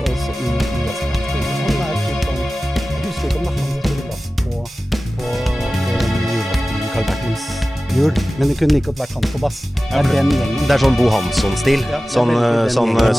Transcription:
0.06 0.29 C#2 medium
0.06 4.07 G#3 medium
0.06 4.07 F4 medium
0.06 4.07 C#5 medium
0.06 kick loud
0.06 closed hi-hat medium
0.06 muted conga soft
0.20 closed hi-hat soft
0.33 open hi-hat medium
0.46 0.58 C#2 medium
0.46 closed hi-hat soft
0.60 kick loud
0.60 snare medium
0.60 high conga medium
0.74 0.86 D2 medium
0.74 closed hi-hat soft
0.87 open hi-hat medium
0.87 muted conga soft
1.01 1.13 C#2 medium
1.01 closed hi-hat soft
1.15 kick medium
1.15 closed hi-hat soft
1.28 1.43 C#2 medium
1.28 closed hi-hat soft
1.41 1.64 C#3 medium
1.41 open hi-hat medium
1.41 muted conga soft
1.41 low conga medium
1.55 closed hi-hat soft
1.68 1.80 C#3 medium
1.68 kick medium
1.68 snare medium
1.68 high conga medium
1.82 closed hi-hat soft
1.82 high conga medium
1.95 2.06 G#2 medium
1.95 open hi-hat medium
2.08 2.20 C2 medium
2.08 closed hi-hat soft
2.22 2.45 C#2 medium
2.22 kick loud
2.22 closed hi-hat medium
2.22 muted conga soft
2.36 closed hi-hat soft
2.50 open hi-hat medium
2.62 2.74 C#2 medium
2.62 closed hi-hat soft
2.76 kick medium
2.76 snare medium
2.76 high conga medium
2.90 3.01 D2 medium
2.90 closed hi-hat soft
3.03 open hi-hat medium
3.03 muted conga soft
3.17 3.28 C#2 medium
3.17 snare soft
3.17 closed hi-hat soft
3.31 kick medium
3.31 closed hi-hat medium
3.43 3.55 C#2 medium
3.43 closed hi-hat soft
3.56 3.79 C#3 medium
3.56 open hi-hat medium
3.56 muted conga soft
3.56 low conga medium
3.71 closed hi-hat soft
3.84 3.96 C#3 medium
3.84 kick medium
3.84 snare medium
3.84 high conga medium
3.98 closed hi-hat soft
3.98 high conga medium
4.11 4.23 F#1 medium
4.11 open hi-hat medium
4.24 4.36 F1 medium
4.24 closed hi-hat soft
4.38 4.61 F#1 loud
4.38 kick loud
4.38 closed hi-hat medium
4.38 muted conga soft
4.52 closed hi-hat soft
4.65 open hi-hat medium
4.78 4.90 F#1 medium
4.78 closed hi-hat soft
4.92 kick loud
4.92 snare loud
4.92 high conga medium
5.05 5.17 A1 medium
5.05 closed hi-hat soft
5.19 8.39 C#4 medium
5.19 8.39 A4 medium
5.19 8.39 E5 medium
5.19 open hi-hat medium
5.19 muted conga soft
5.32 5.44 F#1 medium
5.32 snare soft
5.32 closed hi-hat soft
5.46 kick medium
5.46 closed hi-hat medium
5.59 5.71 F#1 medium
5.59 closed hi-hat soft
5.73 5.96 F#2 medium
5.73 open hi-hat medium
5.73 muted conga soft
5.73 low conga medium
5.87 closed hi-hat soft
6.00 6.23 F#2 medium
6.00 kick medium
6.00 snare loud
6.00 high conga medium
6.14 closed hi-hat soft
6.14 high conga medium
6.28 open hi-hat medium
6.40 closed hi-hat soft
6.54 6.77 F#1 medium
6.54 kick loud
6.54 closed hi-hat medium
6.54 muted conga soft
6.68 closed hi-hat soft
6.82 open hi-hat medium
6.94 7.05 F#1 medium
6.94 closed hi-hat soft
7.08 kick medium
7.08 snare loud
7.08 high conga medium
7.21 7.33 A1 medium
7.21 closed hi-hat soft
7.35 open hi-hat medium
7.48 7.60 F#1 medium
7.48 snare soft
7.48 closed hi-hat soft
7.62 kick medium
7.62 closed hi-hat medium
7.75 7.86 F#1 medium
7.75 closed hi-hat soft
7.88 8.11 F#2 medium
7.88 open hi-hat medium
7.88 muted conga soft
7.88 low conga medium
8.04 closed hi-hat soft
8.15 8.27 F#2 medium
8.15 kick medium
8.15 snare loud
8.15 high conga medium
8.29 closed hi-hat soft
8.29 high conga medium
8.42 8.53 B1 loud
8.42 open hi-hat medium
8.55 8.67 F1 medium
8.55 closed hi-hat soft
8.70 8.92 F#1 medium
8.70 kick loud
8.70 closed hi-hat medium
8.70 muted conga soft
8.83 closed hi-hat soft
8.97 open hi-hat medium
9.10 9.21 F#1 medium
9.10 closed hi-hat soft
9.23 kick loud
9.23 snare medium
9.23 high conga medium
9.37 9.48 A1 medium
9.37 closed hi-hat soft
9.50 open hi-hat medium
9.63 9.75 F#1 medium
9.63 closed hi-hat soft
9.77 12.95 A3 medium
9.77 12.96 F#4 medium
9.77 12.96 D5 medium
9.77 kick medium
9.77 closed hi-hat medium
9.90 10.05 F#1 medium
9.90 closed hi-hat soft
10.04 10.27 F#2 medium
10.04 open hi-hat medium
10.04 muted conga soft
10.04 low conga medium
10.17 closed hi-hat soft
10.30 kick medium
10.30 snare loud
10.30 high conga medium
10.44 closed hi-hat soft
10.44 high conga medium
10.58 10.69 C#2 medium
10.58 open hi-hat medium
10.70 10.83 F1 medium
10.70 closed hi-hat soft
10.84 11.07 F#1 loud
10.84 kick loud
10.84 closed hi-hat medium
10.84 muted conga soft
10.98 closed hi-hat soft
11.12 open hi-hat medium
11.24 11.36 F#1 medium
11.24 closed hi-hat soft
11.37 kick loud
11.37 snare medium
11.37 high conga medium
11.52 11.64 A1 medium
11.52 closed hi-hat soft
11.65 open hi-hat medium
11.65 muted conga soft
11.78 11.90 F#1 medium
11.78 closed hi-hat soft
12.98 13.08 B1 loud
12.98 13.08 B2 medium
12.98 13.08 D3 medium
12.98 13.08 A3 medium
12.98 13.08 B3 medium
12.98 13.08 D4 medium
12.98 13.08 A4 medium
12.98 13.08 C#5 loud
12.98 kick loud
12.98 crash loud
12.98 muted conga medium

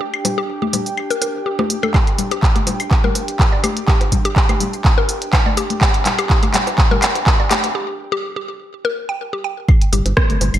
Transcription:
0.00 7.75 D4 medium
0.00 7.75 G4 loud
0.00 0.10 G4 medium
0.00 7.75 G5 medium
0.14 high woodblock medium
0.25 0.34 G1 medium
0.25 open hi-hat medium
0.25 high bongo medium
0.25 low conga medium
0.38 0.46 G1 loud
0.38 0.41 G4 loud
0.62 0.70 G1 medium
0.62 0.65 G4 medium
0.62 high conga medium
0.73 0.83 G1 medium
0.73 open hi-hat medium
0.73 high bongo soft
0.73 low conga medium
0.86 0.94 G1 loud
0.86 open hi-hat soft
0.97 high woodblock medium
1.10 1.16 A#4 loud
1.10 open hi-hat soft
1.22 1.31 F1 medium
1.22 1.28 A#4 medium
1.22 open hi-hat loud
1.22 high bongo soft
1.35 1.43 G1 medium
1.46 1.56 G4 medium
1.59 1.62 G4 medium
1.59 high bongo medium
1.59 high conga medium
1.70 1.79 A#1 medium
1.70 open hi-hat medium
1.83 1.86 A4 medium
1.83 high conga medium
1.83 high woodblock medium
1.94 2.04 G4 medium
1.94 kick loud
1.94 clap soft
1.94 high woodblock medium
2.07 closed hi-hat soft
2.18 2.28 G1 loud
2.18 open hi-hat medium
2.18 low conga medium
2.31 2.40 G1 loud
2.31 2.35 G4 loud
2.31 closed hi-hat soft
2.31 high bongo soft
2.43 kick loud
2.43 clap soft
2.56 2.64 G1 medium
2.56 2.59 G4 medium
2.56 closed hi-hat soft
2.56 high conga medium
2.67 2.76 G1 medium
2.67 open hi-hat medium
2.67 high bongo medium
2.67 low conga medium
2.80 2.88 G1 loud
2.80 open hi-hat soft
2.80 high woodblock medium
2.91 kick loud
2.91 clap medium
3.04 3.10 A#4 loud
3.04 high conga medium
3.04 low conga medium
3.15 3.25 F1 medium
3.15 open hi-hat loud
3.15 high bongo soft
3.28 3.36 G1 medium
3.28 closed hi-hat soft
3.39 kick loud
3.39 clap medium
3.52 3.61 G1 medium
3.52 3.58 D5 medium
3.64 3.73 G1 medium
3.64 3.68 G4 loud
3.64 open hi-hat medium
3.64 high bongo soft
3.64 high conga medium
3.64 high woodblock medium
3.77 closed hi-hat soft
3.88 3.98 G4 medium
3.88 kick loud
3.88 clap medium
4.01 closed hi-hat soft
4.01 high bongo medium
4.12 4.21 G1 loud
4.12 kick medium
4.12 open hi-hat medium
4.12 low conga medium
4.25 4.33 G1 loud
4.25 4.28 G4 loud
4.25 closed hi-hat medium
4.36 kick loud
4.36 clap medium
4.49 4.57 G1 medium
4.49 4.53 G4 medium
4.49 closed hi-hat soft
4.49 high bongo soft
4.49 high conga medium
4.49 high woodblock medium
4.60 4.70 G1 medium
4.60 open hi-hat medium
4.60 low conga medium
4.73 4.82 G1 loud
4.73 open hi-hat soft
4.85 kick loud
4.85 clap medium
4.98 5.03 A#4 loud
4.98 high bongo soft
5.09 5.18 F1 medium
5.09 open hi-hat medium
5.22 5.30 G1 medium
5.22 closed hi-hat medium
5.33 kick loud
5.33 clap medium
5.33 high bongo medium
5.33 high woodblock medium
5.46 5.54 G1 medium
5.46 5.52 D5 medium
5.46 high conga medium
5.57 5.67 G1 medium
5.57 5.61 G4 loud
5.57 open hi-hat medium
5.70 closed hi-hat medium
5.70 high conga soft
5.81 5.91 G4 medium
5.81 kick loud
5.81 clap medium
5.81 high bongo soft
5.94 closed hi-hat soft
6.06 6.15 G1 loud
6.06 clap medium
6.06 open hi-hat medium
6.06 low conga medium
6.19 6.27 G1 loud
6.19 6.22 G4 loud
6.19 closed hi-hat medium
6.19 high woodblock medium
6.30 kick loud
6.30 clap medium
6.30 high bongo soft
6.43 6.51 G1 medium
6.43 6.46 G4 medium
6.43 closed hi-hat soft
6.43 high conga medium
6.54 6.63 G1 medium
6.54 clap medium
6.54 open hi-hat medium
6.54 low conga medium
6.67 6.75 G1 loud
6.67 open hi-hat soft
6.67 high bongo medium
6.78 kick loud
6.78 clap medium
6.91 6.97 A#4 loud
6.91 high conga medium
6.91 low conga medium
7.02 7.12 F1 medium
7.02 clap medium
7.02 open hi-hat medium
7.02 high woodblock medium
7.15 7.24 G1 medium
7.15 closed hi-hat medium
7.15 high bongo soft
7.27 kick loud
7.27 clap medium
7.40 7.48 G1 medium
7.40 7.45 D5 medium
7.51 7.60 G1 medium
7.51 7.55 G4 loud
7.51 clap medium
7.51 open hi-hat medium
7.51 high conga medium
7.64 closed hi-hat medium
7.64 high bongo soft
7.75 7.85 G4 medium
8.12 8.15 G4 loud
8.36 8.40 G4 medium
8.85 8.90 A#4 loud
9.09 9.17 G5 medium
9.33 9.39 G4 medium
9.44 9.51 G5 medium
9.69 kick loud
9.69 high woodblock medium
9.82 closed hi-hat soft
9.93 10.02 G1 loud
9.93 9.97 G4 medium
9.93 open hi-hat medium
9.93 low conga medium
10.06 10.14 G1 loud
10.06 closed hi-hat medium
10.06 high bongo soft
10.17 kick loud
10.17 cross-stick medium
10.30 10.38 G1 medium
10.30 closed hi-hat soft
10.30 high conga medium
10.41 10.50 G1 medium
10.41 open hi-hat medium
10.41 high bongo medium
10.41 low conga medium
10.54 10.60 G1 loud
10.54 open hi-hat soft
10.54 high woodblock medium

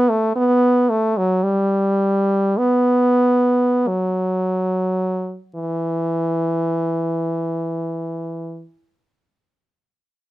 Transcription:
0.00 0.11 B3 medium
0.09 0.35 A3 medium
0.36 0.91 B3 medium
0.90 1.19 A3 medium
1.17 1.45 F#3 medium
1.43 2.59 G3 medium
2.57 3.89 B3 medium
3.87 5.38 F#3 medium
5.55 8.65 E3 medium

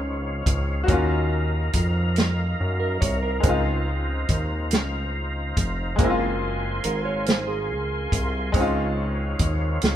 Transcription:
0.00 0.43 C#2 loud
0.00 0.82 G#3 medium
0.00 0.83 C4 medium
0.00 0.86 C4 medium
0.00 0.85 D#4 medium
0.00 5.95 D#4 medium
0.00 0.86 F4 medium
0.00 0.86 C#5 medium
0.00 5.95 F5 medium
0.46 0.85 C#2 medium
0.46 kick medium
0.46 closed hi-hat medium
0.84 3.39 A#3 medium
0.84 3.37 F#4 medium
0.88 1.70 D#2 loud
0.88 3.40 C#4 medium
0.88 3.41 A#4 medium
0.88 5.95 A#5 medium
0.88 kick loud
0.88 closed hi-hat medium
0.92 3.41 F4 medium
1.73 2.55 F2 medium
1.73 kick medium
1.73 closed hi-hat medium
2.16 snare loud
2.16 closed hi-hat medium
2.61 2.98 F#2 loud
2.80 3.00 A#4 medium
3.01 3.40 C2 loud
3.01 3.21 C#5 medium
3.01 kick medium
3.01 closed hi-hat medium
3.23 3.63 A#4 medium
3.40 5.93 G#3 medium
3.40 5.95 C4 medium
3.40 5.97 C5 medium
3.40 kick loud
3.40 closed hi-hat medium
3.44 4.25 C#2 loud
3.44 5.96 D#4 medium
3.49 5.97 F4 medium
4.29 4.75 D#2 medium
4.29 kick medium
4.29 closed hi-hat medium
4.71 5.53 C#2 loud
4.71 snare loud
4.71 closed hi-hat medium
5.57 5.95 F1 medium
5.57 kick medium
5.57 closed hi-hat medium
5.96 6.80 F#1 loud
5.96 8.49 G#3 medium
5.96 8.50 A#3 medium
5.96 8.52 F4 medium
5.96 8.52 G#5 medium
5.96 kick loud
5.96 closed hi-hat medium
6.00 8.51 C4 medium
6.00 8.52 A#4 medium
6.00 8.52 C6 medium
6.04 6.08 E4 medium
6.10 8.56 F4 medium
6.84 7.71 G#1 loud
6.84 7.04 A#4 medium
6.84 closed hi-hat medium
7.05 7.27 C#5 medium
7.26 7.47 C5 medium
7.26 snare loud
7.26 closed hi-hat medium
7.47 8.50 G#4 medium
7.70 8.08 C#2 loud
8.12 8.51 C2 medium
8.12 kick medium
8.12 closed hi-hat medium
8.52 9.35 C#2 loud
8.52 9.95 G#3 medium
8.52 9.95 C4 medium
8.52 9.95 D#4 medium
8.52 9.95 C#5 medium
8.52 9.95 F5 medium
8.52 kick loud
8.52 closed hi-hat medium
8.58 9.95 D#4 medium
8.58 9.82 F4 medium
9.39 9.78 D#2 loud
9.39 kick medium
9.39 closed hi-hat medium
9.82 9.95 C#2 medium
9.82 snare loud
9.82 closed hi-hat medium

